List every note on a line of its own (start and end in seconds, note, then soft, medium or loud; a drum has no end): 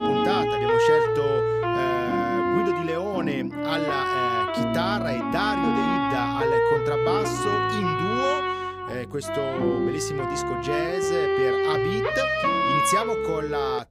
0.00 0.27 G#1 loud
0.00 0.39 F#3 medium
0.00 0.40 A#3 medium
0.00 0.40 C4 medium
0.00 0.41 D#4 medium
0.00 0.70 G#4 loud
0.31 0.99 A#1 medium
0.69 1.06 A#4 loud
1.03 1.70 A#1 loud
1.03 1.64 A4 loud
1.63 2.10 F4 loud
1.74 2.30 D2 medium
2.07 2.62 G3 medium
2.07 2.63 C4 medium
2.07 2.63 D4 medium
2.07 2.64 F4 medium
2.11 3.13 F4 loud
2.32 muted fingered electric bass stroke soft
2.45 3.13 F2 medium
3.14 3.84 E1 medium
3.14 3.43 G3 medium
3.14 3.44 C4 medium
3.14 3.44 D4 medium
3.14 3.45 E4 medium
3.53 3.90 D4 medium
3.88 4.56 F#1 medium
3.88 4.49 F#4 medium
4.48 4.96 E4 medium
4.57 5.15 A#1 medium
4.57 5.60 A#3 medium
4.57 5.61 C#4 medium
4.57 5.61 E4 medium
4.61 5.62 F#4 medium
4.98 5.22 E4 medium
5.18 6.42 C#4 loud
5.18 muted fingered electric bass stroke soft
5.30 5.98 C#2 medium
5.63 5.93 A#3 medium
5.63 5.94 C#4 medium
5.63 5.94 E4 medium
5.67 5.95 F#4 medium
6.01 6.70 A#1 medium
6.40 6.78 A#4 loud
6.73 7.41 B1 loud
6.73 7.26 A4 loud
7.07 7.53 A3 medium
7.07 7.53 C#4 medium
7.07 7.54 D4 medium
7.07 7.55 F#4 medium
7.24 7.36 F4 medium
7.34 7.82 F#4 medium
7.44 8.12 A1 loud
7.83 8.85 F#4 medium
8.16 8.84 F#1 medium
8.87 9.55 G1 medium
9.24 9.61 E4 medium
9.57 10.27 A1 medium
9.57 9.86 G3 medium
9.57 9.87 C4 medium
9.57 9.87 C#4 medium
9.57 9.88 F4 medium
9.57 10.20 G4 medium
10.19 10.65 F4 medium
10.31 10.86 C#2 medium
10.66 10.87 F4 medium
10.89 12.09 G4 loud
10.89 muted fingered electric bass stroke soft
11.02 11.70 F2 medium
11.73 12.07 A#1 medium
12.07 12.43 C2 medium
12.07 12.45 D#5 loud
12.42 13.13 D2 loud
12.42 12.72 F#3 medium
12.42 12.72 A3 medium
12.42 12.73 C#4 medium
12.42 12.74 E4 medium
12.42 13.04 C#5 loud
13.02 13.51 A4 loud
13.16 13.72 C#2 medium
13.51 13.79 A4 medium
13.74 muted fingered electric bass stroke soft